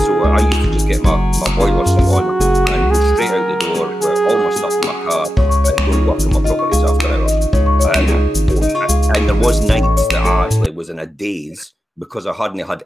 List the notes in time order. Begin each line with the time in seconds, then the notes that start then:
Already playing: C#3 D#4 F4 G#4
0.24 C#2 G#4
0.38 cabasa
0.51 D#4 F4 G#4, finger snap, cabasa
0.64 G#1, kick
0.79 cabasa
0.93 cabasa
1.04 F#1 F#3, kick, cabasa
1.33 cabasa
1.35 cabasa
1.38 cabasa
1.43 F#1, finger snap, cabasa
1.47 cabasa
1.58 C#4 F4 G#4, cabasa
1.86 F#2, cabasa
1.99 kick, cabasa
2.03 cabasa
2.06 cabasa
2.08 cabasa
2.10 F#4, cabasa
2.12 F#4, cabasa
2.15 cabasa
2.40 F#1 G#4, cabasa
2.55 cabasa
2.67 C#4 F#4 G#4, finger snap, cabasa
2.82 C#2
2.91 G#4, cabasa
3.08 cabasa
3.17 A#4, cabasa
3.21 F#3, cabasa
3.26 cabasa
3.61 finger snap, cabasa
3.74 C#4 F#4 G#4, cabasa
4.02 G#4, cabasa
4.16 cabasa
4.29 F#4, cabasa
4.56 G#4, cabasa
4.70 cabasa
4.82 C#4 F#4 G#4, finger snap, cabasa
5.11 cabasa
5.25 cabasa
5.37 C#2 C#3 C#5, kick
5.49 C#6, cabasa
5.64 C#5, cabasa
5.78 C#2, finger snap
5.91 D#4 F4 G#4, cabasa
6.18 G#1, cabasa
6.31 kick, cabasa
6.44 F4 D#5, cabasa
6.59 C#6
6.71 C#2 G#4 F5, cabasa
6.87 cabasa
6.99 D#4 F4 G#4, finger snap, cabasa
7.13 G#1
7.26 D#5, cabasa
7.42 cabasa
7.53 C#2 C#3 C#5, kick, cabasa
7.66 C#6
7.79 C#5, cabasa
7.94 C#2, finger snap, cabasa
8.07 D#4 F4 G#4, cabasa
8.35 G#1, cabasa
8.48 kick, cabasa
8.56 cabasa
8.61 D#4 D#5, cabasa
8.69 cabasa
8.75 F4 C#6
8.88 C#2 G#4 F5, cabasa
9.03 cabasa
9.15 D#4 F4 G#4, finger snap, cabasa
9.29 G#1, kick
9.42 D#5, cabasa
9.48 cabasa
9.52 cabasa
9.56 cabasa
9.61 cabasa
9.66 A1, kick, cabasa
9.70 A2 C#5, cabasa
9.83 C#6
9.97 C#5, cabasa
10.10 A1, finger snap, cabasa
10.24 C#4 E4 A4, cabasa
10.50 A2, cabasa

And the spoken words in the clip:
So I used to just get my, my boiler suit on and go straight out the door with all my stuff in my car and go and work on my properties after hours. Um, yeah. so, and there was nights that I actually was in a daze because I hadn't had